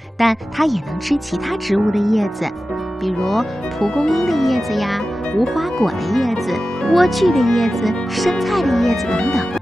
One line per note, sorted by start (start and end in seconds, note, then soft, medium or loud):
0.41 0.86 B1 soft
0.87 1.29 F#3 soft
0.87 1.29 D#4 soft
0.87 1.29 F#4 soft
0.87 1.21 D#5 soft
1.31 1.73 F#3 soft
1.31 1.73 D#4 soft
1.31 1.74 F#4 soft
1.31 1.65 D#5 soft
1.77 2.22 B1 soft
2.22 2.65 F#3 soft
2.22 2.65 D#4 soft
2.22 2.66 F#4 soft
2.22 2.57 D#5 soft
2.69 3.13 F#3 soft
2.69 3.13 D#4 soft
2.69 3.13 F#4 soft
2.69 3.05 D#5 soft
3.16 3.62 B1 soft
3.16 4.10 D#3 soft
3.16 4.10 B3 soft
3.16 3.40 B4 medium
3.39 3.62 C#5 soft
3.62 4.05 F#3 soft
3.62 4.05 D#4 soft
3.62 4.06 F#4 soft
3.62 3.67 D#5 medium
3.73 4.09 E5 medium
4.08 4.53 C#2 soft
4.08 4.56 E3 soft
4.08 4.55 A#3 soft
4.08 4.51 A#3 soft
4.08 4.51 E4 soft
4.08 4.51 F#4 soft
4.08 4.32 F#5 medium
4.30 4.55 E5 medium
4.54 4.99 D#2 soft
4.54 5.92 D#3 soft
4.54 5.89 B3 soft
4.54 4.76 D#5 medium
4.76 4.84 C#5 medium
4.99 5.42 B3 soft
4.99 5.43 D#4 soft
4.99 5.43 F#4 soft
4.99 5.07 B4 medium
5.24 5.32 D#5 medium
5.46 5.88 B3 soft
5.46 5.88 D#4 soft
5.46 5.88 F#4 soft
5.46 5.54 C#5 medium
5.69 5.91 B4 medium
5.91 6.35 F#2 soft
5.91 6.82 C#3 soft
5.91 6.82 A#3 soft
5.91 6.13 F#4 medium
6.14 6.22 G#4 medium
6.36 6.78 A#3 soft
6.36 6.78 C#4 soft
6.36 6.78 F#4 soft
6.36 6.40 A#4 medium
6.47 6.82 B4 medium
6.81 7.25 G#2 medium
6.81 7.29 F3 soft
6.81 7.25 B3 soft
6.81 7.23 B3 soft
6.81 7.23 C#4 soft
6.81 7.23 F4 soft
6.81 7.05 C#5 medium
7.04 7.27 B4 medium
7.26 7.71 A#2 soft
7.26 9.58 F#3 soft
7.26 9.55 A#3 medium
7.26 7.48 A#4 medium
7.48 7.73 G#4 medium
7.72 8.14 A#3 soft
7.72 8.14 C#4 soft
7.72 7.94 F#4 medium
7.72 8.15 F#4 soft
7.94 8.02 A#4 medium
8.17 8.59 A#3 soft
8.17 8.59 C#4 soft
8.17 8.59 F#4 soft
8.17 8.41 G#4 medium
8.39 8.63 F#4 medium
8.62 9.07 E2 medium
8.62 8.83 C#5 medium
8.84 9.06 D#5 medium
9.07 9.49 A#3 soft
9.07 9.50 C#4 soft
9.07 9.50 F#4 soft
9.07 9.20 E5 medium
9.19 9.53 F#5 medium
9.53 9.58 D#2 medium
9.53 9.58 B3 medium
9.53 9.58 B3 soft
9.53 9.58 G#5 medium